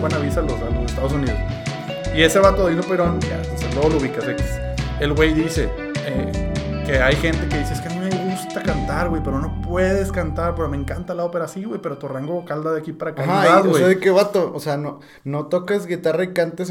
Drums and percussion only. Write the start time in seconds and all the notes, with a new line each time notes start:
0.10 snare, closed hi-hat, shaker
0.32 kick
0.49 closed hi-hat
0.71 kick
0.88 closed hi-hat
1.10 closed hi-hat
1.27 kick, closed hi-hat
1.49 snare, low conga
1.66 snare, closed hi-hat, shaker
1.88 snare
2.04 closed hi-hat
2.27 snare
2.44 kick, closed hi-hat
2.82 closed hi-hat
3.21 snare, closed hi-hat, shaker
3.44 closed hi-hat
3.61 snare, closed hi-hat
3.72 snare, closed hi-hat
3.82 snare, closed hi-hat
3.91 snare, closed hi-hat
3.99 closed hi-hat
4.21 closed hi-hat
4.38 kick, closed hi-hat, low conga
4.77 snare, closed hi-hat, shaker
5.17 kick, closed hi-hat
5.39 snare
5.56 kick, closed hi-hat
5.95 snare, closed hi-hat
6.34 kick, closed hi-hat, shaker
6.55 snare, closed hi-hat
6.94 kick, closed hi-hat
7.12 snare, closed hi-hat
7.33 snare, closed hi-hat
7.51 snare, closed hi-hat
7.72 snare, low conga
7.89 closed hi-hat, shaker
8.11 snare, closed hi-hat
8.29 snare
8.50 closed hi-hat
8.67 kick, snare, open hi-hat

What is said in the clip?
buena visa a los, a los de Estados Unidos. Y ese vato de Dino Perón, ya, o sea, luego lo ubicas X. El güey dice eh, que hay gente que dice, es que a mí me gusta cantar, güey, pero no puedes cantar, pero me encanta la ópera, sí, güey, pero tu rango vocal da de aquí para acá. Ajá, y, o sea, de qué vato, o sea, no, no tocas guitarra y cantes